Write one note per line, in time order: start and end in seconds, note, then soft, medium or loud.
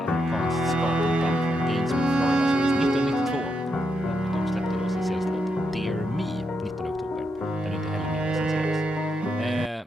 0.00 0.10 F#2 medium
0.00 0.11 C#3 medium
0.00 0.11 A#3 medium
0.00 0.11 A#4 medium
0.00 0.11 C#5 medium
0.07 1.86 E2 medium
0.07 1.91 E3 loud
0.38 0.86 B2 medium
0.68 1.17 B3 medium
0.99 1.48 G#4 medium
1.29 1.78 B3 medium
1.59 2.09 B2 medium
1.90 3.68 E2 medium
1.90 3.28 C#4 loud
2.22 2.69 B3 medium
2.53 3.00 B2 medium
2.82 3.30 G#4 medium
3.13 3.60 B3 medium
3.27 3.71 B3 medium
3.42 3.72 B2 soft
3.71 5.53 D#2 medium
3.71 6.44 F#3 medium
4.04 4.52 A#2 soft
4.33 4.82 D#4 soft
4.64 5.13 A#4 soft
4.95 5.44 F#4 soft
5.26 5.75 D#4 soft
5.57 7.37 D#2 soft
5.86 6.36 A#2 soft
6.17 6.67 D#4 soft
6.49 6.98 A#4 soft
6.79 7.29 F#4 soft
7.11 7.41 D#4 soft
7.41 9.21 G#2 medium
7.41 9.25 D#3 medium
7.72 8.21 D#3 soft
8.04 8.52 D#4 soft
8.34 8.83 B4 soft
8.64 9.13 G#4 soft
8.96 9.45 D#4 soft
9.23 9.66 G#2 soft
9.23 9.66 B3 medium
9.57 9.66 D#3 soft